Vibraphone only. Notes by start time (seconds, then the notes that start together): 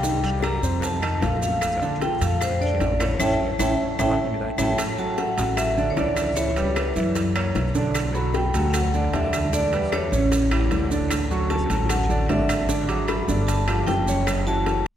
Already playing: G5
0.44 A#5
0.83 A5
1.22 F5
1.43 F5
2.02 G5
2.22 F5
2.42 C5
2.62 D5
3.01 C#5
3.21 E5 G5 A5
3.60 E5 G5 A5
4.00 E5 G5 A5
4.59 E5 G5 A5
4.99 A5
5.18 F#5
5.57 E5
5.90 C#5
5.96 D5
6.36 C#5
6.75 B4
8.15 B5
8.34 G5
8.75 F#5
9.14 E5
9.53 D5
9.93 C#5
11.30 C#6
11.50 A5
11.90 F#5
12.29 E5
12.88 D6
13.08 B5
13.47 A5
13.87 G5
14.47 A5